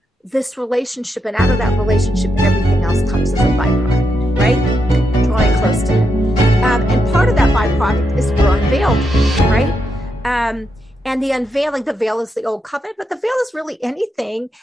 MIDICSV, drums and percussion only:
0, 0, Header, 1, 2, 480
1, 0, Start_track
1, 0, Key_signature, 3, "minor"
1, 0, Tempo, 500000
1, 1337, Time_signature, 4, 2, 24, 8
1, 11574, End_track
2, 0, Start_track
2, 0, Title_t, "Taiko and cinematic ensemble drums"
2, 1334, Note_on_c, 9, 41, 54
2, 1430, Note_off_c, 9, 41, 0
2, 3257, Note_on_c, 9, 41, 85
2, 3353, Note_off_c, 9, 41, 0
2, 4223, Note_on_c, 9, 41, 74
2, 4319, Note_off_c, 9, 41, 0
2, 5179, Note_on_c, 9, 41, 87
2, 5275, Note_off_c, 9, 41, 0
2, 6144, Note_on_c, 9, 41, 84
2, 6240, Note_off_c, 9, 41, 0
2, 7092, Note_on_c, 9, 41, 91
2, 7188, Note_off_c, 9, 41, 0
2, 8053, Note_on_c, 9, 41, 79
2, 8149, Note_off_c, 9, 41, 0
2, 8535, Note_on_c, 9, 47, 53
2, 8631, Note_off_c, 9, 47, 0
2, 8777, Note_on_c, 9, 47, 51
2, 8873, Note_off_c, 9, 47, 0
2, 9018, Note_on_c, 9, 41, 95
2, 9114, Note_off_c, 9, 41, 0
2, 11574, End_track
0, 0, End_of_file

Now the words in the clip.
this relationship and out of that relationship everything else comes as a byproduct right drawing close to him um, and part of that byproduct is we're unveiled right um, and the unveiling the veil is the old covenant but the veil is really anything